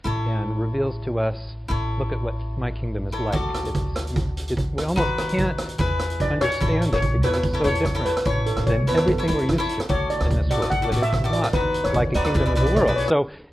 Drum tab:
HH |----------------|----------------|x-xxx-xxx-xxx-xx|x-xxx-xxx-xxx-xx|
SD |----------------|----------------|--r---r-------r-|--r---r---r---r-|
BD |----------------|----------------|o---o---o---o---|o---o---o---o---|

HH |x-xxx-xxx-xxx-xx|x-xxx-xxx-xxx-xx|x-xxx-xxx-xxx-xx|x-xxx-xxx-xxx-x-|
SD |---r---r----r--r|---r---r----r--r|---r---r----r--r|---r---r----r---|
BD |o---o---o---o---|o---o---o---o---|o---o---o---o---|o---o---o---o---|